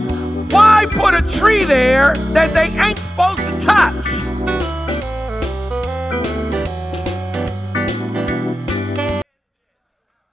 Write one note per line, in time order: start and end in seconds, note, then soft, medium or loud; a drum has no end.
0.00 0.75 B3 medium
0.00 0.51 D4 medium
0.00 0.34 F#4 loud
0.09 0.48 E2 medium
0.09 kick soft
0.09 ride medium
0.35 0.42 G4 medium
0.49 0.88 E2 medium
0.49 0.76 E3 medium
0.49 0.76 B3 medium
0.49 0.90 D4 medium
0.49 0.76 D4 medium
0.49 0.77 G4 medium
0.49 0.88 A4 medium
0.49 hi-hat pedal medium
0.49 ride medium
0.78 ride medium
0.90 1.69 A1 medium
0.90 1.70 C4 medium
0.90 1.31 E4 medium
0.90 1.19 G4 medium
0.90 kick soft
0.90 ride medium
1.18 1.33 F#4 medium
1.18 kick medium
1.32 1.57 G3 medium
1.32 1.58 C4 medium
1.32 1.58 E4 medium
1.32 cross-stick medium
1.32 hi-hat pedal soft
1.32 ride medium
1.60 2.93 F#3 medium
1.60 2.93 A3 medium
1.60 2.92 D#4 medium
1.60 snare medium
1.60 ride medium
1.73 2.51 B1 medium
2.15 hi-hat pedal medium
2.15 ride medium
2.42 2.55 D#3 medium
2.42 2.55 A3 medium
2.42 2.55 D4 medium
2.42 ride medium
2.55 2.94 F#1 medium
2.55 kick soft
2.55 ride medium
2.96 3.34 F2 medium
2.96 cross-stick medium
2.96 hi-hat pedal medium
2.96 ride medium
3.23 ride soft
3.37 3.77 E2 medium
3.37 3.62 E3 soft
3.37 4.00 G3 medium
3.37 3.62 B3 medium
3.37 4.00 B3 medium
3.37 4.00 D4 medium
3.37 3.63 D4 medium
3.37 4.01 E4 medium
3.37 4.01 F#4 medium
3.37 3.63 G4 medium
3.37 kick soft
3.37 ride medium
3.78 4.18 C2 medium
3.78 kick soft
3.78 snare medium
3.78 hi-hat pedal soft
3.78 ride medium
4.05 4.57 G3 medium
4.05 4.57 B3 medium
4.05 4.57 D4 medium
4.05 4.58 E4 medium
4.05 4.57 F#4 medium
4.05 ride soft
4.19 4.59 B1 medium
4.19 kick soft
4.19 ride medium
4.47 4.59 E3 medium
4.47 4.59 B3 medium
4.47 4.59 D4 medium
4.47 4.63 F#4 loud
4.47 4.60 G4 medium
4.60 5.00 D2 medium
4.60 4.88 E4 medium
4.60 kick soft
4.60 snare medium
4.60 hi-hat pedal medium
4.60 ride medium
4.87 5.00 A3 medium
4.87 5.00 B3 medium
4.87 5.00 C4 medium
4.87 5.04 D4 medium
4.87 5.00 E4 medium
4.87 5.00 G4 medium
4.87 snare medium
4.87 ride soft
5.00 5.40 A1 medium
5.00 5.30 C4 medium
5.00 kick soft
5.00 ride medium
5.29 5.46 A3 medium
5.42 5.82 C2 medium
5.42 5.70 G3 medium
5.42 kick soft
5.42 snare medium
5.42 hi-hat pedal medium
5.42 ride medium
5.70 5.88 B3 medium
5.83 6.23 E2 medium
5.83 6.11 C4 medium
5.83 kick soft
5.83 ride medium
6.11 6.62 A3 medium
6.11 6.62 B3 medium
6.11 6.26 B3 medium
6.11 6.63 C4 medium
6.11 6.63 E4 medium
6.11 6.63 G4 medium
6.24 6.63 D2 medium
6.24 6.52 A3 medium
6.24 kick soft
6.24 snare medium
6.24 hi-hat pedal medium
6.24 ride medium
6.52 6.64 E3 medium
6.52 6.68 G3 medium
6.52 6.64 B3 medium
6.52 6.64 D4 medium
6.52 6.64 G4 medium
6.52 ride soft
6.64 7.04 E2 medium
6.64 7.88 F#3 medium
6.64 kick soft
6.64 ride medium
6.93 snare soft
7.06 7.45 F#2 medium
7.06 kick soft
7.06 snare medium
7.06 hi-hat pedal medium
7.06 ride medium
7.34 7.45 E3 medium
7.34 7.46 B3 medium
7.34 7.46 D4 medium
7.34 7.46 G4 medium
7.34 ride medium
7.46 7.86 G2 medium
7.46 kick soft
7.46 ride medium
7.75 7.87 E3 medium
7.75 8.26 G3 medium
7.75 8.26 B3 medium
7.75 7.87 B3 medium
7.75 8.26 D4 medium
7.75 7.87 D4 medium
7.75 8.26 E4 medium
7.75 8.26 F#4 medium
7.75 7.87 G4 medium
7.87 8.27 A2 medium
7.87 kick soft
7.87 snare medium
7.87 hi-hat pedal medium
7.87 ride medium
8.14 8.66 E3 medium
8.14 8.67 B3 medium
8.14 8.67 D4 medium
8.14 8.67 G4 medium
8.27 8.68 B2 medium
8.27 8.53 G3 medium
8.27 8.53 B3 medium
8.27 8.53 D4 medium
8.27 8.53 E4 medium
8.27 8.53 F#4 medium
8.27 kick soft
8.27 ride medium
8.68 9.08 G2 medium
8.68 9.22 G3 medium
8.68 9.22 B3 medium
8.68 9.22 D4 medium
8.68 9.22 E4 medium
8.68 9.22 G4 medium
8.68 kick soft
8.68 snare medium
8.68 hi-hat pedal medium
8.68 ride medium
8.95 9.22 D4 loud
8.95 ride medium
9.08 9.22 F#2 medium
9.08 kick soft
9.08 ride medium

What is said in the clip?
Why put a tree there that they ain't supposed to touch?